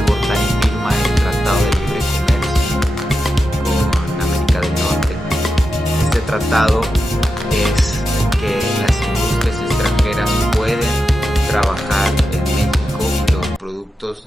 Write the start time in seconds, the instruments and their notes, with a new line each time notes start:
Already playing: string section G#3 F4
0.07 fingered electric bass A#1, analog polysynth C#3 G#3 A#3 F4, tenor saxophone G4, string section A#4, kick, closed hi-hat, high conga, cabasa
0.23 cross-stick
0.35 tenor saxophone F4, open hi-hat, cabasa
0.49 fingered electric bass A#1, analog polysynth C#3 G#3 A#3 F4, closed hi-hat, high conga, cabasa
0.63 kick, clap, closed hi-hat, cabasa
0.90 fingered electric bass A#1, tenor saxophone G#4, open hi-hat, high conga, cabasa
1.05 cross-stick, closed hi-hat, cabasa
1.17 kick, closed hi-hat, cabasa
1.32 fingered electric bass A#1, closed hi-hat, high conga
1.46 open hi-hat, cabasa
1.60 tenor saxophone G4, closed hi-hat, low conga, cabasa
1.73 fingered electric bass A#1, kick, clap, closed hi-hat, cabasa
1.87 closed hi-hat, high conga
2.00 fingered electric bass C#2, tenor saxophone F4, string section C5, open hi-hat, cabasa
2.15 closed hi-hat, cabasa
2.27 fingered electric bass C#2, analog polysynth C#3 G#3 C4 F4, kick, closed hi-hat, high conga, cabasa
2.42 cross-stick, closed hi-hat
2.55 kick, open hi-hat, cabasa
2.69 fingered electric bass C#2, analog polysynth C#3 G#3 C4 F4, closed hi-hat, high conga, cabasa
2.83 kick, clap, closed hi-hat, cabasa
2.97 clap, closed hi-hat
3.10 fingered electric bass C#2, cross-stick, open hi-hat, high conga, cabasa
3.25 cross-stick, closed hi-hat, cabasa
3.37 kick, closed hi-hat, cabasa
3.53 fingered electric bass C#2, closed hi-hat, high conga
3.65 open hi-hat, cabasa
3.80 closed hi-hat, low conga, cabasa
3.93 fingered electric bass C#2, kick, clap, closed hi-hat, cabasa
4.07 closed hi-hat, high conga
4.21 fingered electric bass C#2, open hi-hat, cabasa
4.35 closed hi-hat, cabasa
4.48 fingered electric bass D#2, analog polysynth D#3 G#3 C#4 F4, string section F4 D#5, kick, closed hi-hat, high conga, cabasa
4.63 cross-stick
4.76 open hi-hat, cabasa
4.89 fingered electric bass D#2, analog polysynth D#3 G#3 C#4 F4, closed hi-hat, high conga, cabasa
5.03 kick, clap, closed hi-hat, cabasa
5.30 fingered electric bass D#2, cross-stick, open hi-hat, high conga, cabasa
5.45 cross-stick, closed hi-hat, cabasa
5.58 kick, closed hi-hat, cabasa
5.73 fingered electric bass D#2, closed hi-hat, high conga
5.86 open hi-hat, cabasa
6.00 closed hi-hat, low conga, cabasa
6.13 fingered electric bass D#2, kick, clap, closed hi-hat, cabasa
6.28 closed hi-hat, high conga
6.40 fingered electric bass D#2, open hi-hat, cabasa
6.55 closed hi-hat, cabasa
6.68 fingered electric bass G#1, analog polysynth C3 G#3 A#3 F4, string section A#4 C5, kick, closed hi-hat, high conga, cabasa
6.82 cross-stick, closed hi-hat
6.95 kick, open hi-hat, cabasa
7.10 fingered electric bass G#1, analog polysynth C3 G#3 A#3 F4, closed hi-hat, high conga, cabasa
7.23 kick, clap, closed hi-hat, cabasa
7.37 clap, closed hi-hat
7.51 fingered electric bass G#1, open hi-hat, high conga, cabasa
7.65 cross-stick, closed hi-hat, cabasa
7.78 kick, closed hi-hat, cabasa
7.93 fingered electric bass G#1, closed hi-hat, high conga
8.06 open hi-hat, cabasa
8.20 closed hi-hat, low conga, cabasa
8.33 fingered electric bass D#2, tenor saxophone G#4, kick, clap, closed hi-hat
8.47 closed hi-hat, high conga
8.60 fingered electric bass G#2, open hi-hat, cabasa
8.75 closed hi-hat, cabasa
8.88 fingered electric bass A#1, analog polysynth C#3 G#3 A#3 F4, string section G#3, tenor saxophone G4, kick, closed hi-hat, high conga, cabasa
9.02 cross-stick
9.15 tenor saxophone F4, open hi-hat, cabasa
9.29 fingered electric bass A#1, analog polysynth C#3 G#3 A#3 F4, closed hi-hat, high conga, cabasa
9.42 kick, clap, closed hi-hat, cabasa
9.70 fingered electric bass A#1, tenor saxophone D#4, cross-stick, open hi-hat, high conga, cabasa
9.85 cross-stick, closed hi-hat, cabasa
9.99 kick, closed hi-hat, cabasa
10.13 fingered electric bass A#1, closed hi-hat, high conga
10.26 open hi-hat, cabasa
10.40 tenor saxophone F4, closed hi-hat, low conga, cabasa
10.53 fingered electric bass A#1, kick, clap, closed hi-hat, cabasa
10.68 closed hi-hat, high conga
10.81 fingered electric bass C#2, tenor saxophone G#4, string section C5, open hi-hat, cabasa
10.96 closed hi-hat, cabasa
11.08 fingered electric bass C#2, analog polysynth C#3 G#3 C4 F4, kick, closed hi-hat, high conga, cabasa
11.22 cross-stick, closed hi-hat
11.35 kick, open hi-hat, cabasa
11.50 fingered electric bass C#2, analog polysynth C#3 G#3 C4 F4, closed hi-hat, high conga, cabasa
11.63 kick, clap, closed hi-hat, cabasa
11.78 clap, closed hi-hat
11.91 fingered electric bass C#2, open hi-hat, high conga, cabasa
12.06 cross-stick, closed hi-hat, cabasa
12.17 kick, closed hi-hat, cabasa
12.32 fingered electric bass C#2, closed hi-hat, high conga
12.46 open hi-hat, cabasa
12.61 closed hi-hat, low conga, cabasa
12.73 fingered electric bass C#2, kick, clap, closed hi-hat, cabasa
12.88 closed hi-hat, high conga
13.00 fingered electric bass C#2, open hi-hat, cabasa
13.16 closed hi-hat, cabasa
13.28 fingered electric bass D#2, analog polysynth D#3 G#3 C#4 F4, string section C#5 D#5, kick, closed hi-hat, high conga, cabasa
13.43 cross-stick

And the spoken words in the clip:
Gortari firma el Tratado de Libre Comercio con América del Norte. Este tratado es que las industrias extranjeras pueden trabajar en México y los productos